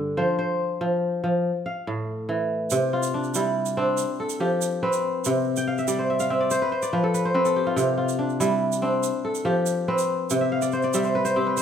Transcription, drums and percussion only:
2.70 shaker
3.03 shaker
3.24 shaker
3.34 shaker
3.66 shaker
3.97 shaker
4.29 shaker
4.61 shaker
4.93 shaker
5.24 shaker
5.56 shaker
5.78 shaker
5.88 shaker
6.19 shaker
6.51 shaker
6.82 shaker
7.14 shaker
7.45 shaker
7.77 shaker
8.09 shaker
8.29 shaker
8.41 shaker
8.72 shaker
9.03 shaker
9.35 shaker
9.66 shaker
9.98 shaker
10.30 shaker
10.62 shaker
10.72 shaker
10.82 shaker
10.93 shaker
11.04 shaker
11.25 shaker
11.57 shaker

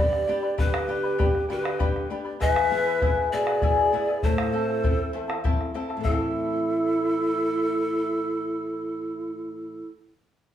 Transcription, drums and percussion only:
0.13 bombo rim
0.59 bombo rim, bombo low
0.74 bombo rim
1.20 bombo rim, bombo low
1.35 bombo rim
1.65 bombo rim
1.80 bombo rim, bombo low
1.96 bombo rim
2.42 bombo rim, bombo low
2.56 bombo rim
3.02 bombo rim, bombo low
3.17 bombo rim
3.47 bombo rim
3.62 bombo rim, bombo low
3.78 bombo rim
4.23 bombo low
4.38 bombo rim
4.84 bombo low
5.30 bombo rim
5.45 bombo rim, bombo low
5.61 bombo rim
5.75 bombo rim
5.90 bombo rim
6.05 bombo low

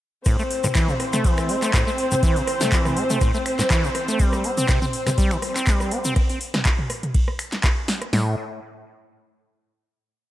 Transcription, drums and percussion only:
0.25 kick, cross-stick, closed hi-hat, ride, shaker
0.39 shaker
0.51 open hi-hat
0.64 cross-stick, closed hi-hat, mid tom, shaker
0.75 kick, clap, closed hi-hat, ride, shaker
0.89 mid tom, shaker
1.00 cross-stick, open hi-hat
1.13 finger snap, snare, closed hi-hat, mid tom, shaker
1.24 kick, closed hi-hat, ride, shaker
1.38 finger snap, cross-stick, shaker
1.49 open hi-hat
1.62 finger snap, clap, closed hi-hat, shaker
1.74 kick, cross-stick, clap, closed hi-hat, ride, shaker
1.88 shaker
1.98 open hi-hat
2.11 closed hi-hat, mid tom, shaker
2.23 kick, closed hi-hat, ride, shaker
2.36 open hi-hat, shaker
2.47 cross-stick, open hi-hat
2.61 snare, closed hi-hat, mid tom, shaker
2.72 kick, clap, closed hi-hat, ride, shaker
2.85 cross-stick, mid tom, shaker
2.97 open hi-hat
3.10 closed hi-hat, mid tom, shaker
3.21 kick, cross-stick, closed hi-hat, ride, shaker
3.34 shaker
3.46 finger snap, open hi-hat
3.59 cross-stick, snare, clap, closed hi-hat, shaker
3.70 kick, clap, closed hi-hat, ride, shaker
3.84 shaker
3.95 cross-stick, open hi-hat
4.08 closed hi-hat, shaker
4.19 kick, closed hi-hat, ride, shaker
4.33 cross-stick, shaker
4.44 open hi-hat
4.57 closed hi-hat, mid tom, shaker
4.68 kick, cross-stick, clap, closed hi-hat, ride, shaker
4.82 mid tom, shaker
4.93 open hi-hat
5.07 finger snap, cross-stick, snare, closed hi-hat, mid tom, shaker
5.18 kick, closed hi-hat, ride, shaker
5.31 finger snap, shaker
5.42 cross-stick, open hi-hat
5.56 finger snap, clap, closed hi-hat, shaker
5.67 kick, clap, closed hi-hat, ride, shaker
5.80 cross-stick, shaker
5.91 open hi-hat
6.05 closed hi-hat, mid tom, shaker
6.16 kick, cross-stick, closed hi-hat, ride
6.29 open hi-hat
6.41 open hi-hat
6.54 cross-stick, snare, closed hi-hat, mid tom
6.65 kick, clap, closed hi-hat, ride
6.79 mid tom
6.90 cross-stick, open hi-hat
7.03 closed hi-hat, mid tom
7.14 kick, closed hi-hat, ride
7.28 cross-stick
7.39 finger snap, open hi-hat
7.52 snare, clap, closed hi-hat
7.64 kick, cross-stick, clap, closed hi-hat, ride
7.88 snare, open hi-hat
8.02 cross-stick, closed hi-hat
8.13 snare, open hi-hat

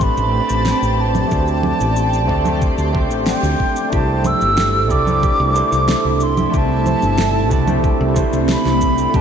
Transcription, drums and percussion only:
0.01 kick, cabasa
0.17 cabasa
0.50 cabasa
0.66 snare, cabasa
0.83 cabasa
1.15 low conga, cabasa
1.31 kick, cabasa
1.48 cabasa
1.63 low conga
1.81 cabasa
1.96 cabasa
2.13 cabasa
2.29 kick
2.46 low conga, cabasa
2.62 kick, cabasa
2.78 cabasa
2.95 kick
3.11 cabasa
3.27 snare, cabasa
3.44 cabasa
3.60 kick
3.76 cabasa
3.92 kick, cabasa
4.24 low conga, cabasa
4.41 cabasa
4.58 snare, cabasa
4.91 kick, cabasa
5.07 low conga, cabasa
5.23 kick, cabasa
5.56 cabasa
5.72 cabasa
5.88 snare, cabasa
6.20 cabasa
6.37 low conga, cabasa
6.54 kick, cabasa
6.86 low conga, cabasa
7.02 cabasa
7.18 snare, cabasa
7.51 kick, cabasa
7.68 low conga, cabasa
7.84 kick, cabasa
8.16 kick, cabasa
8.33 cabasa
8.49 snare, cabasa
8.65 snare
8.81 kick, cabasa
8.98 cabasa
9.14 kick, cabasa

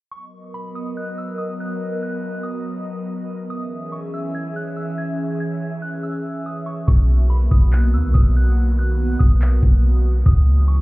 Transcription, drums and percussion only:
6.88 kick
7.51 kick
7.73 clap
8.15 kick
9.20 kick
9.42 clap
9.63 kick
10.26 kick

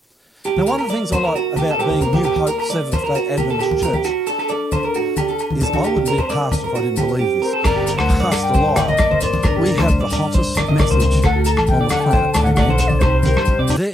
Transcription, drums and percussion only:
0.44 low agogo, maracas
0.56 high conga
0.67 maracas
0.78 low agogo, maracas
0.88 maracas
1.12 high conga, low conga, low agogo, maracas
1.24 maracas
1.36 maracas
1.56 high conga, low agogo, maracas
1.68 maracas
1.79 low agogo, maracas
1.90 high conga
2.01 low conga, maracas
2.13 high conga, maracas
2.23 low agogo, maracas
2.36 high conga
2.47 maracas
2.59 low agogo, maracas
2.69 maracas
2.92 high conga, low conga, low agogo, maracas
3.04 maracas
3.15 maracas
3.37 high conga, low agogo, maracas
3.49 maracas
3.59 low agogo, maracas
3.71 high conga
3.82 low conga, maracas
3.93 high conga, maracas
4.04 low agogo, maracas
4.27 maracas
4.39 low agogo, maracas
4.49 maracas
4.71 high conga, low conga, low agogo, maracas
4.83 maracas
4.94 maracas
5.16 high conga, low agogo, maracas
5.28 maracas
5.39 low agogo, maracas
5.51 high conga
5.60 low conga, maracas
5.73 high conga, maracas
5.84 low agogo, maracas
5.96 high conga
6.06 maracas
6.18 low conga, low agogo, maracas
6.30 maracas
6.51 high conga, low conga, low agogo, maracas
6.64 maracas
6.75 maracas
6.96 high conga, low agogo, maracas
7.08 maracas
7.64 kick, cross-stick, crash, low conga, low agogo, maracas
7.87 closed hi-hat, maracas
7.98 cross-stick, low agogo, maracas
8.10 kick, maracas
8.32 cross-stick, closed hi-hat, low agogo, maracas
8.44 maracas
8.54 kick, maracas
8.76 cross-stick, closed hi-hat, high conga, low agogo, maracas
8.88 high conga, maracas
8.97 kick, cross-stick, low agogo, maracas
9.11 high conga
9.21 closed hi-hat, low conga, maracas
9.33 high conga, maracas
9.43 kick, cross-stick, low conga, low agogo, maracas
9.65 closed hi-hat, maracas
9.77 cross-stick, low agogo, maracas
9.88 kick, maracas
10.10 closed hi-hat, low conga, low agogo, maracas
10.22 maracas
10.32 kick, maracas
10.55 cross-stick, closed hi-hat, high conga, low agogo, maracas
10.66 high conga, maracas
10.78 kick, cross-stick, low agogo, maracas
10.92 high conga
11.00 closed hi-hat, low conga, maracas
11.11 high conga, maracas
11.22 kick, cross-stick, low conga, low agogo, maracas
11.45 closed hi-hat, maracas
11.56 cross-stick, low agogo, maracas
11.67 kick, maracas
11.89 cross-stick, closed hi-hat, low conga, low agogo, maracas
12.01 maracas
12.11 kick, maracas
12.34 cross-stick, closed hi-hat, high conga, low agogo, maracas
12.46 high conga, maracas
12.56 kick, cross-stick, low agogo, maracas
12.69 high conga
12.78 closed hi-hat, low conga, maracas
12.89 high conga, maracas
13.00 kick, cross-stick, low conga, low agogo, maracas
13.23 closed hi-hat, high conga, low conga, maracas
13.34 cross-stick, low agogo, maracas
13.45 kick, maracas
13.67 closed hi-hat, low conga, low agogo, maracas

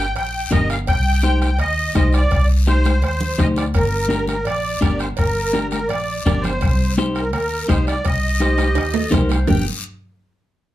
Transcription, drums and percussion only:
0.16 bombo rim, cowbell, long guiro
0.52 bombo low, bombo rim, high conga, low conga, low timbale, short guiro
0.70 bombo rim, short guiro
0.87 bombo low, bombo rim, cowbell, long guiro
1.23 bombo rim, high conga, short guiro
1.42 bombo rim, high conga, short guiro
1.59 bombo rim, cowbell, long guiro
1.94 bombo low, bombo rim, high conga, low timbale, short guiro
2.13 bombo rim, short guiro
2.31 bombo low, bombo rim, cowbell, long guiro
2.66 bombo rim, high conga, short guiro
2.84 bombo rim, high conga, short guiro
3.02 bombo rim, cowbell, long guiro
3.21 low conga
3.38 bombo low, bombo rim, low conga, short guiro
3.56 bombo rim, low conga, short guiro
3.74 bombo low, bombo rim, cowbell, long guiro
4.10 bombo rim, high conga, short guiro
4.27 bombo rim, high conga, short guiro
4.45 bombo rim, cowbell, long guiro
4.81 bombo low, bombo rim, high conga, short guiro
4.99 bombo rim, short guiro
5.17 bombo low, bombo rim, cowbell, long guiro
5.53 bombo rim, high conga, short guiro
5.71 bombo rim, high conga, short guiro
5.89 bombo rim, cowbell, long guiro
6.25 bombo low, bombo rim, high conga, low conga, short guiro
6.44 bombo rim, low conga, short guiro
6.61 bombo low, bombo rim, cowbell, long guiro
6.97 bombo rim, high conga, short guiro
7.15 bombo rim, short guiro
7.33 bombo rim, cowbell, long guiro
7.69 bombo low, bombo rim, high conga, short guiro
7.87 bombo rim, short guiro
8.05 bombo low, bombo rim, cowbell, long guiro
8.41 bombo rim, high conga, short guiro
8.58 bombo rim, high conga, high timbale, short guiro
8.75 bombo rim, cowbell, high timbale, long guiro
8.94 low timbale
9.12 bombo low, bombo rim, high conga, low conga, low timbale, short guiro
9.29 bombo rim, low timbale, short guiro
9.47 bombo low, low conga, low timbale, long guiro

